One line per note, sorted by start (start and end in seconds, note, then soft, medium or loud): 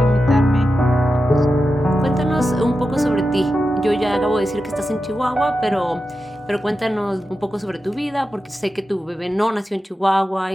0.00 3.02 B1 soft
0.00 3.01 B4 medium
0.28 3.51 F#2 soft
0.79 4.02 B2 soft
1.30 4.53 D3 soft
1.85 5.08 F#3 soft
2.39 5.62 B3 soft
2.96 6.20 D4 soft
3.54 6.77 F#4 soft
4.13 7.37 B4 soft
4.72 7.96 D5 soft
5.36 8.53 F#5 soft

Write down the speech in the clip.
invitarme. Cuéntanos un poco sobre ti. Yo ya acabo de decir que estás en Chihuahua, pero, pero cuéntanos un poco sobre tu vida, porque sé que tu bebé no nació en Chihuahua